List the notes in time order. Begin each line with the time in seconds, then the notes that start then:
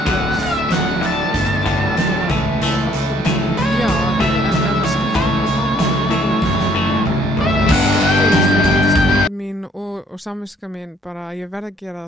Already playing: F#5
0.06 D1 D2 A2 D3, kick, closed hi-hat
0.37 D1 D2 A2 D3, closed hi-hat
0.43 E5
0.69 D1 D2 A2 D3 F#5, snare, closed hi-hat
1.02 D2 A2 D3, closed hi-hat
1.06 A5
1.34 G1 D2 A2 D3, kick, closed hi-hat
1.66 D2 A2 D3, kick, closed hi-hat
1.97 D1 D2 A2 D3, snare, closed hi-hat
2.29 C#2 A2 E3 A3, kick, closed hi-hat
2.62 C#2 A2 E3 A3, closed hi-hat
2.93 C#2 A2 E3 A3, closed hi-hat
3.25 C#2 A2 E3 A3, snare, closed hi-hat
3.57 C#2 A2 E3 A3 C#5, closed hi-hat
3.88 C#2 A2 E3 A3, kick, closed hi-hat
4.20 C#2 A2 E3 A3 E5, kick, closed hi-hat
4.51 C#2 A2 E3 A3, snare, closed hi-hat
4.83 A2 E3 A3 C#5, closed hi-hat
5.14 C#2 A2 E3 A3 C#5, kick, closed hi-hat
5.46 C#2 A2 E3 A3, closed hi-hat
5.78 C#2 A2 E3 A3, snare, closed hi-hat
6.10 A2 E3 A3, closed hi-hat
6.42 F#1 A2 E3 A3, kick, snare
6.59 snare
6.72 A2 E3 A3
6.89 high tom
7.06 C#2 A2 E3 A3, mid tom
7.37 F#1 A2 E3 A3 E5, floor tom
7.53 floor tom
7.66 G1 G2 D3 G3 B3 D4 G4, kick, crash
7.72 F#5
8.00 G1 G5, ride
8.15 G3 B3 D4 G4
8.31 G1 G2 D3 G3 B3 D4 G4, snare, ride
8.63 G1 G3 B3 D4 G4, kick, ride
8.69 G5
8.80 muted distorted electric guitar stroke
8.96 G1, kick, ride
9.09 G3 B3 D4 G4